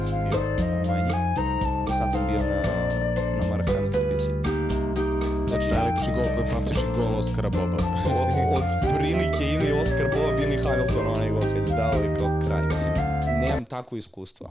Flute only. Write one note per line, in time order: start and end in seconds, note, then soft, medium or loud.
0.11 0.32 F5 medium
0.36 0.63 D5 medium
0.61 0.85 D#5 medium
0.87 1.14 F5 medium
1.13 1.38 G#5 medium
1.37 1.66 A#5 loud
1.65 1.88 A5 medium
1.88 2.16 G5 medium
2.14 2.42 F5 medium
2.40 3.68 D5 medium
5.50 5.78 D#5 medium
5.77 6.03 G5 medium
6.02 6.52 D#5 medium
7.82 8.05 A5 medium
8.08 8.35 G5 medium
8.33 8.58 F#5 medium
8.59 8.88 F5 medium
8.86 9.10 G5 medium
9.11 9.40 E5 medium
9.39 9.62 D#5 medium
9.64 9.92 D5 medium
9.90 10.16 C#5 medium
10.14 10.42 D#5 medium
10.41 10.64 D5 medium
10.65 10.88 C#5 medium
10.93 11.08 C5 medium
11.70 11.97 F5 medium
11.96 12.20 D#5 medium
12.22 12.49 G4 soft
12.48 12.73 A#4 medium
12.72 12.99 D#5 medium
12.98 13.22 F5 medium
13.25 13.53 E5 medium
13.51 13.59 D5 medium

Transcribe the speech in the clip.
sam bio, kao manji, i sad sam bio na, na Marakani kad je bio City. Znači, najlepši gol koji pamtiš je gol Oskara Boba. O, od prilike ili Oscar Bob ili Hamilton onaj gol kad je dao i kao kraj. Mislim, nemam takvo iskustvo.